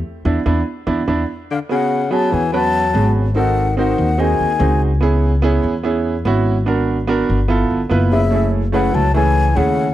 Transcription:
0.25 upright bass E2, grand piano B3 D4 E4
0.46 upright bass E2, grand piano B3 D4 E4
0.87 upright bass E2, grand piano B3 D4 E4
1.08 upright bass E2, grand piano B3 D4 E4
1.51 tenor saxophone D3, flute F5
1.69 tenor saxophone C#3, grand piano B3 C#4 F#4 G#4, flute F#5
2.11 tenor saxophone F#3, grand piano B3 C#4 F#4 G#4, flute A5
2.32 upright bass E2, tenor saxophone E3, flute G#5
2.52 tenor saxophone F#3, grand piano B3 C#4 F#4 B4, flute A5
2.94 upright bass G#1, grand piano B3 C#4 F#4 G#4
3.35 tenor saxophone D#3, grand piano C4 D#4 F#4 A4, flute F#5
3.77 tenor saxophone D#3, grand piano C4 D#4 F#4 C5, flute F#5
3.98 upright bass D#2
4.18 tenor saxophone D#3, grand piano C4 D#4 F#4 G#4, flute G#5
4.40 upright bass D#2
4.59 upright bass C#2, grand piano C4 D#4 F#4 G#4
5.01 grand piano B3 C#4 E4 G#4
5.42 grand piano B3 C#4 E4 G#4
5.63 upright bass E2
5.83 grand piano B3 C#4 E4 G#4
6.25 upright bass G#1, grand piano B3 C#4 E4 F#4
6.66 grand piano B3 D4 F#4 A#4
7.07 grand piano B3 D4 F#4 A#4
7.29 upright bass G1
7.48 grand piano B3 E4 F4 A4
7.70 upright bass G1
7.89 upright bass F#1, grand piano B3 E4 F4 B4
8.12 tenor saxophone C#3, flute E5
8.31 grand piano A3 C#4 E4 G#4
8.72 tenor saxophone C#3, grand piano A3 C#4 E4 B4, flute F#5
8.93 upright bass C#2, tenor saxophone F#3, flute A5
9.13 tenor saxophone E3, grand piano A3 C#4 E4 G#4, flute G#5
9.55 upright bass D#2, tenor saxophone C#3, grand piano A3 C#4 E4 G#4, flute F#5

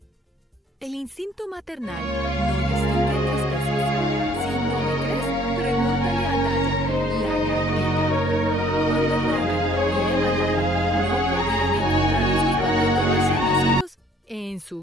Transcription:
1.85 double bass section C#2, viola section A#3 C#4, violin section F4 C#5
2.28 violin section F5
2.70 viola section G#3 C#4, cello section F4, violin section G#4 A#4
3.12 cello section F#4, violin section C5 D#5
3.53 viola section G#3 F4, cello section G#4, violin section G#4 C#5 F5
3.96 viola section D#4, cello section F4
4.37 double bass section F#1, viola section C#4, cello section D#4, violin section A#4 C#5 F#5
4.79 violin section D#5
5.20 viola section A#3, cello section C#4, violin section A#4 F5
5.63 violin section F#5
6.03 viola section C#4, cello section C#4, violin section C#5 G#5
6.47 violin section A#5
6.88 viola section G#3 D#4, violin section D#4 C5, cello section D#4
7.30 violin section D#5
7.70 viola section F#3 D#4, cello section F#4, violin section A#4
8.12 viola section A#3, cello section A#4, violin section C#5
8.54 violin section F#4 A#4 D#5
8.96 violin section F#4
9.36 double bass section F1, viola section G#3, cello section G#4, violin section G#4 C5 F5
9.76 violin section C#5
10.16 cello section G#4, violin section D#5
10.57 violin section F5
10.98 viola section C#4, violin section G#4 C#5 F#5
11.39 violin section A#5
11.79 double bass section F#1, viola section A#3 D#4, cello section D#4, violin section F#4 C#5 G#5
12.19 viola section A#3 D#4, cello section F#4, violin section F#4 C#5
12.58 double bass section F#1, viola section A#3 D#4, violin section F#4 C#5 F#5, cello section A#4
12.99 viola section A#3 D#4, violin section F#4 C#5, cello section G#4
13.39 double bass section F#1, viola section A#3 D#4, cello section F#4, violin section F#4 C#5 A#5

